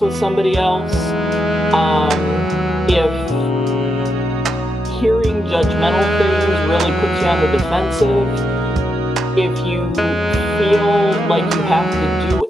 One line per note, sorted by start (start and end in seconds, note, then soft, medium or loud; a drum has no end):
0.00 0.89 E2 medium
0.00 0.93 C#3 medium
0.00 0.55 E3 medium
0.00 0.87 E3 medium
0.00 0.89 G#3 medium
0.00 0.14 B3 soft
0.00 0.55 B3 medium
0.00 0.90 B3 medium
0.00 1.52 D#4 medium
0.00 0.92 F#4 medium
0.14 1.52 B3 soft
0.14 closed hi-hat medium
0.53 1.52 E3 medium
0.53 2.14 G#3 loud
0.53 kick medium
0.53 closed hi-hat soft
0.91 2.46 E2 loud
0.91 3.23 F#3 medium
0.91 2.85 G#3 medium
0.91 3.25 G#3 medium
0.91 2.86 B3 medium
0.91 2.86 E4 medium
0.91 3.26 B4 medium
0.91 3.26 G#5 medium
0.91 3.25 E6 medium
0.91 kick loud
0.91 closed hi-hat medium
0.97 3.26 B3 medium
0.97 3.28 D#4 medium
1.32 closed hi-hat soft
1.71 closed hi-hat soft
2.10 2.90 F#3 loud
2.10 clap loud
2.10 closed hi-hat medium
2.50 2.92 D#2 medium
2.50 closed hi-hat medium
2.89 3.25 C2 medium
2.89 3.33 E3 medium
2.89 kick medium
2.89 closed hi-hat medium
3.25 5.60 A#3 medium
3.25 5.21 C#4 medium
3.25 5.21 D#4 medium
3.25 5.58 F#4 medium
3.25 5.21 F#4 medium
3.25 5.61 A#5 medium
3.25 5.62 D#6 medium
3.25 closed hi-hat medium
3.29 5.21 B1 loud
3.29 4.47 C#3 loud
3.29 5.61 C#4 medium
3.29 5.62 C#5 medium
3.34 5.63 D#4 medium
3.67 closed hi-hat medium
4.05 closed hi-hat soft
4.45 clap loud
4.45 closed hi-hat medium
4.85 closed hi-hat medium
5.24 5.60 F2 medium
5.24 kick medium
5.24 closed hi-hat medium
5.29 6.87 G#3 loud
5.61 7.17 E2 loud
5.61 7.94 F#3 medium
5.61 7.56 G#3 medium
5.61 7.95 G#3 medium
5.61 7.56 E4 medium
5.61 7.56 G#4 medium
5.61 7.96 B4 medium
5.61 7.96 G#5 medium
5.61 7.96 E6 medium
5.61 kick loud
5.61 closed hi-hat medium
5.67 7.96 B3 medium
5.67 7.98 D#4 medium
6.02 closed hi-hat medium
6.41 closed hi-hat medium
6.80 clap loud
6.80 closed hi-hat medium
6.85 7.64 F#3 loud
7.20 7.62 D#2 medium
7.20 closed hi-hat medium
7.59 7.95 C2 medium
7.59 kick medium
7.59 closed hi-hat medium
7.63 8.03 E3 loud
7.96 10.30 A#3 medium
7.96 9.91 D#4 medium
7.96 10.29 F#4 medium
7.96 9.91 F#4 medium
7.96 9.91 A#4 medium
7.96 10.32 C#5 medium
7.96 10.32 A#5 medium
7.96 10.32 D#6 medium
7.96 closed hi-hat medium
8.00 9.92 B1 loud
8.00 9.18 C#3 medium
8.00 10.32 C#4 medium
8.05 10.33 D#4 medium
8.37 closed hi-hat medium
8.76 kick medium
8.76 closed hi-hat soft
9.16 clap loud
9.16 closed hi-hat medium
9.56 closed hi-hat medium
9.95 10.31 F2 loud
9.95 11.20 G#3 loud
9.95 closed hi-hat medium
10.30 12.41 E3 medium
10.30 12.41 F#3 medium
10.30 12.41 G#3 medium
10.30 12.26 D#4 medium
10.30 12.26 G#4 medium
10.30 12.26 B4 medium
10.30 12.41 G#5 medium
10.30 12.41 E6 medium
10.30 kick loud
10.30 closed hi-hat medium
10.34 11.87 E2 loud
10.34 12.41 B3 medium
10.34 12.41 D#4 medium
10.34 11.13 D#4 medium
10.39 12.41 D#4 medium
10.73 11.93 B3 medium
10.73 closed hi-hat soft
11.12 12.41 D#4 medium
11.12 closed hi-hat soft
11.19 11.28 A#3 medium
11.27 11.39 G#3 medium
11.37 11.48 F#3 medium
11.47 11.56 G#3 medium
11.51 12.35 F#3 loud
11.51 12.30 G#3 medium
11.51 clap loud
11.51 closed hi-hat medium
11.92 12.33 D#2 medium
11.92 12.41 B3 medium
11.92 closed hi-hat medium
12.30 12.41 C2 medium
12.30 12.41 E3 loud
12.30 12.41 G#3 medium
12.30 kick medium
12.30 closed hi-hat medium